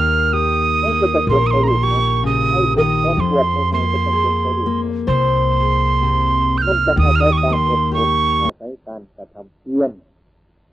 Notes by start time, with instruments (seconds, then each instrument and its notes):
Already playing: upright bass D#2, steel-string acoustic guitar D#3 G3 A#3 G4 A#4, tin whistle F6
0.33 steel-string acoustic guitar G4, tin whistle D#6
0.87 steel-string acoustic guitar A#3
1.27 upright bass A#1, steel-string acoustic guitar A#4, tin whistle C6
1.46 tin whistle D#6
1.51 tin whistle C6
1.63 tin whistle A#5
1.68 tin whistle C6
1.83 steel-string acoustic guitar G4, tin whistle C#6
2.23 steel-string acoustic guitar C#3, tin whistle D#6
2.77 steel-string acoustic guitar D#3, tin whistle D#6
3.17 upright bass F2, steel-string acoustic guitar F2, tin whistle C6
3.72 steel-string acoustic guitar A#3, tin whistle C6
4.13 steel-string acoustic guitar G#4
4.66 steel-string acoustic guitar A#3
5.07 upright bass C2, steel-string acoustic guitar C5, tin whistle C6
5.60 steel-string acoustic guitar G#4
6.02 steel-string acoustic guitar C3
6.58 tin whistle G6
6.62 tin whistle F6
6.96 upright bass D#2, steel-string acoustic guitar D#3, tin whistle D#6
7.15 tin whistle F6
7.20 tin whistle D#6
7.32 tin whistle C#6
7.37 tin whistle D#6
7.50 steel-string acoustic guitar A#3, tin whistle C6
7.91 steel-string acoustic guitar G4, tin whistle C#6
8.45 steel-string acoustic guitar A#3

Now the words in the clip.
มันก็จะเป็นไปรูปนั้นใครทุกคนบวชใหม่ๆก็ต้องเป็นไปรูปนั้นมันต้องอาศัยการอดทนอาศัยการกระทำเพียร